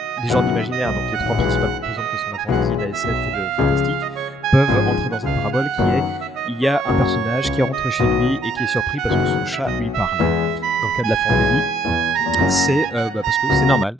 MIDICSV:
0, 0, Header, 1, 4, 480
1, 0, Start_track
1, 0, Key_signature, 5, "major"
1, 0, Tempo, 549954
1, 1218, Time_signature, 4, 2, 24, 8
1, 12074, End_track
2, 0, Start_track
2, 0, Title_t, "Bandoneon"
2, 0, Program_c, 0, 23
2, 0, Note_on_c, 0, 75, 64
2, 152, Note_on_c, 0, 80, 70
2, 156, Note_off_c, 0, 75, 0
2, 257, Note_off_c, 0, 80, 0
2, 270, Note_on_c, 0, 78, 62
2, 511, Note_off_c, 0, 78, 0
2, 511, Note_on_c, 0, 76, 64
2, 562, Note_off_c, 0, 76, 0
2, 624, Note_on_c, 0, 75, 66
2, 989, Note_on_c, 0, 78, 77
2, 992, Note_off_c, 0, 75, 0
2, 1548, Note_off_c, 0, 78, 0
2, 1595, Note_on_c, 0, 76, 66
2, 1709, Note_off_c, 0, 76, 0
2, 1719, Note_on_c, 0, 75, 70
2, 2015, Note_off_c, 0, 75, 0
2, 2039, Note_on_c, 0, 82, 55
2, 2062, Note_off_c, 0, 82, 0
2, 2077, Note_on_c, 0, 80, 78
2, 2126, Note_off_c, 0, 80, 0
2, 2193, Note_on_c, 0, 78, 70
2, 2297, Note_off_c, 0, 78, 0
2, 2429, Note_on_c, 0, 76, 66
2, 2479, Note_off_c, 0, 76, 0
2, 2558, Note_on_c, 0, 76, 74
2, 2908, Note_on_c, 0, 77, 68
2, 2914, Note_off_c, 0, 76, 0
2, 3506, Note_on_c, 0, 75, 62
2, 3516, Note_off_c, 0, 77, 0
2, 3557, Note_off_c, 0, 75, 0
2, 3630, Note_on_c, 0, 73, 66
2, 3733, Note_off_c, 0, 73, 0
2, 3872, Note_on_c, 0, 80, 86
2, 4424, Note_off_c, 0, 80, 0
2, 4468, Note_on_c, 0, 78, 71
2, 4518, Note_off_c, 0, 78, 0
2, 4588, Note_on_c, 0, 77, 81
2, 4801, Note_off_c, 0, 77, 0
2, 4827, Note_on_c, 0, 78, 79
2, 5383, Note_off_c, 0, 78, 0
2, 5419, Note_on_c, 0, 76, 68
2, 5470, Note_off_c, 0, 76, 0
2, 5548, Note_on_c, 0, 75, 71
2, 5652, Note_off_c, 0, 75, 0
2, 5780, Note_on_c, 0, 73, 75
2, 6706, Note_off_c, 0, 73, 0
2, 6746, Note_on_c, 0, 75, 69
2, 7312, Note_off_c, 0, 75, 0
2, 7350, Note_on_c, 0, 82, 77
2, 7458, Note_off_c, 0, 82, 0
2, 7477, Note_on_c, 0, 80, 84
2, 7806, Note_off_c, 0, 80, 0
2, 7837, Note_on_c, 0, 78, 79
2, 8278, Note_off_c, 0, 78, 0
2, 8315, Note_on_c, 0, 76, 71
2, 8367, Note_off_c, 0, 76, 0
2, 8439, Note_on_c, 0, 75, 73
2, 8544, Note_off_c, 0, 75, 0
2, 8676, Note_on_c, 0, 76, 77
2, 9234, Note_off_c, 0, 76, 0
2, 9274, Note_on_c, 0, 83, 88
2, 9603, Note_off_c, 0, 83, 0
2, 9633, Note_on_c, 0, 80, 103
2, 10605, Note_on_c, 0, 82, 88
2, 10612, Note_off_c, 0, 80, 0
2, 11201, Note_on_c, 0, 80, 79
2, 11208, Note_off_c, 0, 82, 0
2, 11249, Note_off_c, 0, 80, 0
2, 11319, Note_on_c, 0, 78, 86
2, 11421, Note_off_c, 0, 78, 0
2, 11553, Note_on_c, 0, 82, 98
2, 12074, Note_off_c, 0, 82, 0
2, 12074, End_track
3, 0, Start_track
3, 0, Title_t, "Grand piano"
3, 0, Program_c, 1, 0
3, 259, Note_on_c, 1, 51, 61
3, 261, Note_on_c, 1, 54, 58
3, 261, Note_on_c, 1, 59, 58
3, 262, Note_on_c, 1, 30, 69
3, 262, Note_on_c, 1, 42, 71
3, 265, Note_on_c, 1, 66, 71
3, 460, Note_off_c, 1, 51, 0
3, 461, Note_off_c, 1, 30, 0
3, 461, Note_off_c, 1, 42, 0
3, 461, Note_off_c, 1, 54, 0
3, 461, Note_off_c, 1, 59, 0
3, 462, Note_off_c, 1, 66, 0
3, 736, Note_on_c, 1, 47, 45
3, 737, Note_on_c, 1, 35, 46
3, 938, Note_off_c, 1, 47, 0
3, 939, Note_off_c, 1, 35, 0
3, 1039, Note_on_c, 1, 32, 38
3, 1095, Note_on_c, 1, 33, 56
3, 1098, Note_off_c, 1, 32, 0
3, 1146, Note_on_c, 1, 34, 64
3, 1156, Note_off_c, 1, 33, 0
3, 1208, Note_on_c, 1, 52, 62
3, 1210, Note_on_c, 1, 35, 73
3, 1210, Note_on_c, 1, 56, 58
3, 1212, Note_off_c, 1, 34, 0
3, 1213, Note_on_c, 1, 47, 70
3, 1214, Note_on_c, 1, 59, 64
3, 1214, Note_on_c, 1, 68, 67
3, 1414, Note_off_c, 1, 52, 0
3, 1415, Note_off_c, 1, 35, 0
3, 1415, Note_off_c, 1, 56, 0
3, 1417, Note_off_c, 1, 47, 0
3, 1417, Note_off_c, 1, 59, 0
3, 1417, Note_off_c, 1, 68, 0
3, 2168, Note_on_c, 1, 52, 69
3, 2169, Note_on_c, 1, 56, 59
3, 2170, Note_on_c, 1, 35, 75
3, 2172, Note_on_c, 1, 59, 60
3, 2174, Note_on_c, 1, 47, 84
3, 2175, Note_on_c, 1, 68, 79
3, 2373, Note_off_c, 1, 52, 0
3, 2373, Note_off_c, 1, 56, 0
3, 2374, Note_off_c, 1, 35, 0
3, 2374, Note_off_c, 1, 59, 0
3, 2375, Note_off_c, 1, 47, 0
3, 2376, Note_off_c, 1, 68, 0
3, 2650, Note_on_c, 1, 35, 42
3, 2650, Note_on_c, 1, 47, 45
3, 2852, Note_off_c, 1, 35, 0
3, 2852, Note_off_c, 1, 47, 0
3, 3124, Note_on_c, 1, 53, 61
3, 3125, Note_on_c, 1, 61, 60
3, 3126, Note_on_c, 1, 37, 78
3, 3126, Note_on_c, 1, 56, 59
3, 3128, Note_on_c, 1, 49, 76
3, 3128, Note_on_c, 1, 68, 78
3, 3329, Note_off_c, 1, 53, 0
3, 3329, Note_off_c, 1, 61, 0
3, 3330, Note_off_c, 1, 37, 0
3, 3330, Note_off_c, 1, 56, 0
3, 3331, Note_off_c, 1, 49, 0
3, 3331, Note_off_c, 1, 68, 0
3, 4088, Note_on_c, 1, 44, 80
3, 4089, Note_on_c, 1, 32, 77
3, 4089, Note_on_c, 1, 56, 56
3, 4090, Note_on_c, 1, 53, 74
3, 4091, Note_on_c, 1, 68, 76
3, 4092, Note_on_c, 1, 61, 55
3, 4290, Note_off_c, 1, 32, 0
3, 4290, Note_off_c, 1, 44, 0
3, 4290, Note_off_c, 1, 56, 0
3, 4291, Note_off_c, 1, 53, 0
3, 4291, Note_off_c, 1, 68, 0
3, 4292, Note_off_c, 1, 61, 0
3, 4560, Note_on_c, 1, 37, 43
3, 4561, Note_on_c, 1, 49, 40
3, 4765, Note_off_c, 1, 37, 0
3, 4766, Note_off_c, 1, 49, 0
3, 5045, Note_on_c, 1, 51, 60
3, 5047, Note_on_c, 1, 54, 80
3, 5048, Note_on_c, 1, 42, 76
3, 5048, Note_on_c, 1, 59, 59
3, 5049, Note_on_c, 1, 66, 73
3, 5248, Note_off_c, 1, 51, 0
3, 5249, Note_off_c, 1, 54, 0
3, 5250, Note_off_c, 1, 42, 0
3, 5250, Note_off_c, 1, 59, 0
3, 5250, Note_off_c, 1, 66, 0
3, 6003, Note_on_c, 1, 54, 81
3, 6004, Note_on_c, 1, 49, 59
3, 6006, Note_on_c, 1, 42, 67
3, 6007, Note_on_c, 1, 58, 57
3, 6009, Note_on_c, 1, 66, 62
3, 6210, Note_off_c, 1, 49, 0
3, 6211, Note_off_c, 1, 42, 0
3, 6211, Note_off_c, 1, 54, 0
3, 6211, Note_off_c, 1, 58, 0
3, 6212, Note_off_c, 1, 66, 0
3, 6490, Note_on_c, 1, 49, 42
3, 6492, Note_on_c, 1, 37, 45
3, 6695, Note_off_c, 1, 49, 0
3, 6696, Note_off_c, 1, 37, 0
3, 6977, Note_on_c, 1, 51, 61
3, 6978, Note_on_c, 1, 47, 69
3, 6979, Note_on_c, 1, 35, 72
3, 6979, Note_on_c, 1, 54, 59
3, 6979, Note_on_c, 1, 66, 68
3, 6983, Note_on_c, 1, 59, 51
3, 7181, Note_off_c, 1, 47, 0
3, 7181, Note_off_c, 1, 51, 0
3, 7182, Note_off_c, 1, 35, 0
3, 7182, Note_off_c, 1, 54, 0
3, 7182, Note_off_c, 1, 66, 0
3, 7184, Note_off_c, 1, 59, 0
3, 7940, Note_on_c, 1, 51, 64
3, 7943, Note_on_c, 1, 54, 58
3, 7944, Note_on_c, 1, 30, 75
3, 7944, Note_on_c, 1, 42, 76
3, 7944, Note_on_c, 1, 66, 73
3, 7946, Note_on_c, 1, 59, 59
3, 8143, Note_off_c, 1, 51, 0
3, 8145, Note_off_c, 1, 30, 0
3, 8145, Note_off_c, 1, 42, 0
3, 8145, Note_off_c, 1, 54, 0
3, 8145, Note_off_c, 1, 66, 0
3, 8146, Note_off_c, 1, 59, 0
3, 8421, Note_on_c, 1, 35, 40
3, 8421, Note_on_c, 1, 47, 42
3, 8624, Note_off_c, 1, 35, 0
3, 8625, Note_off_c, 1, 47, 0
3, 8898, Note_on_c, 1, 52, 73
3, 8900, Note_on_c, 1, 56, 64
3, 8901, Note_on_c, 1, 40, 78
3, 8902, Note_on_c, 1, 59, 60
3, 8906, Note_on_c, 1, 68, 71
3, 9102, Note_off_c, 1, 56, 0
3, 9103, Note_off_c, 1, 40, 0
3, 9103, Note_off_c, 1, 52, 0
3, 9104, Note_off_c, 1, 59, 0
3, 9105, Note_off_c, 1, 68, 0
3, 9856, Note_on_c, 1, 52, 69
3, 9858, Note_on_c, 1, 56, 62
3, 9858, Note_on_c, 1, 59, 59
3, 9859, Note_on_c, 1, 35, 69
3, 9859, Note_on_c, 1, 68, 72
3, 9861, Note_on_c, 1, 47, 75
3, 10059, Note_off_c, 1, 52, 0
3, 10060, Note_off_c, 1, 56, 0
3, 10061, Note_off_c, 1, 35, 0
3, 10061, Note_off_c, 1, 59, 0
3, 10061, Note_off_c, 1, 68, 0
3, 10062, Note_off_c, 1, 47, 0
3, 10340, Note_on_c, 1, 40, 48
3, 10340, Note_on_c, 1, 52, 47
3, 10540, Note_off_c, 1, 40, 0
3, 10541, Note_off_c, 1, 52, 0
3, 10639, Note_on_c, 1, 39, 37
3, 10698, Note_off_c, 1, 39, 0
3, 10699, Note_on_c, 1, 40, 59
3, 10758, Note_off_c, 1, 40, 0
3, 10764, Note_on_c, 1, 41, 72
3, 10821, Note_off_c, 1, 41, 0
3, 10821, Note_on_c, 1, 49, 65
3, 10821, Note_on_c, 1, 54, 81
3, 10822, Note_on_c, 1, 66, 73
3, 10823, Note_on_c, 1, 42, 88
3, 10823, Note_on_c, 1, 58, 65
3, 11020, Note_off_c, 1, 49, 0
3, 11021, Note_off_c, 1, 42, 0
3, 11021, Note_off_c, 1, 54, 0
3, 11021, Note_off_c, 1, 66, 0
3, 11022, Note_off_c, 1, 58, 0
3, 11777, Note_on_c, 1, 37, 80
3, 11779, Note_on_c, 1, 49, 77
3, 11780, Note_on_c, 1, 54, 56
3, 11780, Note_on_c, 1, 58, 56
3, 11783, Note_on_c, 1, 66, 76
3, 11977, Note_off_c, 1, 37, 0
3, 11978, Note_off_c, 1, 49, 0
3, 11978, Note_off_c, 1, 54, 0
3, 11978, Note_off_c, 1, 58, 0
3, 11980, Note_off_c, 1, 66, 0
3, 12074, End_track
4, 0, Start_track
4, 0, Title_t, "Double bass"
4, 0, Program_c, 2, 43
4, 255, Note_on_c, 2, 30, 63
4, 458, Note_off_c, 2, 30, 0
4, 738, Note_on_c, 2, 35, 46
4, 939, Note_off_c, 2, 35, 0
4, 981, Note_on_c, 2, 33, 44
4, 1211, Note_off_c, 2, 33, 0
4, 1216, Note_on_c, 2, 35, 77
4, 1418, Note_off_c, 2, 35, 0
4, 2173, Note_on_c, 2, 35, 73
4, 2375, Note_off_c, 2, 35, 0
4, 2652, Note_on_c, 2, 35, 48
4, 2853, Note_off_c, 2, 35, 0
4, 3131, Note_on_c, 2, 37, 86
4, 3332, Note_off_c, 2, 37, 0
4, 4089, Note_on_c, 2, 32, 83
4, 4290, Note_off_c, 2, 32, 0
4, 4572, Note_on_c, 2, 37, 52
4, 4771, Note_off_c, 2, 37, 0
4, 5042, Note_on_c, 2, 30, 82
4, 5247, Note_off_c, 2, 30, 0
4, 6009, Note_on_c, 2, 30, 73
4, 6212, Note_off_c, 2, 30, 0
4, 6493, Note_on_c, 2, 37, 43
4, 6696, Note_off_c, 2, 37, 0
4, 6976, Note_on_c, 2, 35, 79
4, 7181, Note_off_c, 2, 35, 0
4, 7938, Note_on_c, 2, 30, 74
4, 8142, Note_off_c, 2, 30, 0
4, 8419, Note_on_c, 2, 35, 49
4, 8623, Note_off_c, 2, 35, 0
4, 8900, Note_on_c, 2, 40, 79
4, 9102, Note_off_c, 2, 40, 0
4, 9856, Note_on_c, 2, 35, 77
4, 10059, Note_off_c, 2, 35, 0
4, 10339, Note_on_c, 2, 40, 53
4, 10540, Note_off_c, 2, 40, 0
4, 10810, Note_on_c, 2, 30, 82
4, 11015, Note_off_c, 2, 30, 0
4, 11773, Note_on_c, 2, 37, 68
4, 11975, Note_off_c, 2, 37, 0
4, 12074, End_track
0, 0, End_of_file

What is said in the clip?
les genres de l'imaginaire, donc les trois principales composantes que sont la fantasy, la SF et le fantastique, peuvent entrer dans cette parabole qui est il y a un personnage qui rentre chez lui et qui est surpris parce que son chat lui parle. Dans le cas de la fantasy, c'est euh, bah, parce que c'est normal.